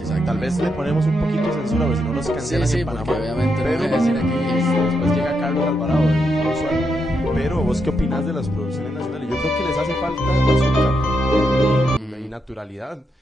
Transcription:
Already playing: A#3
0.04 D#2 D#3 F#3
0.32 A#3
0.47 F3
0.60 F#3 F#4 A#4 D#5
0.88 D#2 D#3 G#3
1.16 A#3
1.43 F4 A#4 D5
1.71 D#2 D#3 A#3
1.99 A#3
2.13 C#4
2.27 D#4 F#4 A#4 D#5
2.54 A#1 F#4
2.82 D#5
3.09 F#4 A#4 D#5
3.37 G#1 G#2 C4
3.65 D#4
3.79 G#3
3.92 A#3 D#4 G4 C5
4.20 F2 F3 C4
4.48 D#4
4.76 D#4 G#4 C5
5.03 F2 F3 D4
5.31 D4
5.46 C4
5.59 D4 G4 B4
5.87 D#2 D#3 D#4
6.16 C4
6.43 G4 C5
6.71 E2 E3 E4
6.99 C4
7.14 C4
7.27 A#3 G4 A#4 C5
7.56 F2 F3 G#3
7.85 D#4
7.99 A#3
8.13 C4 D#4 G#4 C5
8.42 G2 B3
8.72 D3
9.01 G3 D4 G4 B4
9.32 D2 D4 B4 D5 B5
9.62 G4
9.76 C5
9.90 D4 G4 D5
10.18 C2 C3 C5 C6
10.33 C4
10.46 G3 D#4 G4 C5
10.61 D#4 D5 D6
10.74 G3 D#4 G4 C5 D#5 D#6
10.89 D#4
11.03 C2 C3 C5 C6
11.17 C4
11.31 G#3 D#4 G#4 C5
11.45 D#4
11.59 G#3 D#4 G#4 C5 D#5
11.74 G#4
11.87 C2 C3 D5 D6

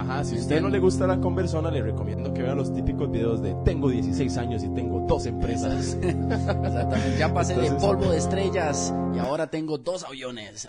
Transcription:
Already playing: F2 C3 C4 F4 G#4 F5
7.83 F3
8.79 C#5

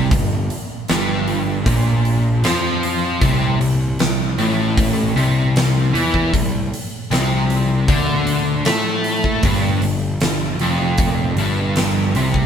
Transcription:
Already playing: C3
0.11 G1 G2, kick, open hi-hat
0.50 open hi-hat
0.88 G1 G2, snare, open hi-hat
1.28 open hi-hat
1.66 A#1 A#2, kick, open hi-hat
2.05 open hi-hat
2.43 F2 F3, snare, open hi-hat
2.83 open hi-hat
3.21 C2 C3, kick, open hi-hat
3.60 C2 C3, open hi-hat
3.99 C2 C3, snare, open hi-hat
4.38 A1 A2, open hi-hat
4.77 kick, open hi-hat
5.15 C2 C3, open hi-hat
5.56 snare, open hi-hat
5.94 E2 E3, open hi-hat
6.14 kick
6.33 C2 C3, kick, open hi-hat
6.74 open hi-hat
7.11 C2 C3, snare, open hi-hat
7.50 open hi-hat
7.88 D2 D3, kick, open hi-hat
8.27 open hi-hat
8.65 A2 A3, snare, open hi-hat
9.04 open hi-hat
9.24 kick
9.43 G1 G2, kick, open hi-hat
9.82 G1 G2, open hi-hat
10.20 G1 G2, snare, open hi-hat
10.58 F1 F2, open hi-hat
10.98 kick, open hi-hat
11.36 G1 G2, open hi-hat
11.76 snare, open hi-hat
12.14 C2 C3, open hi-hat
12.34 kick

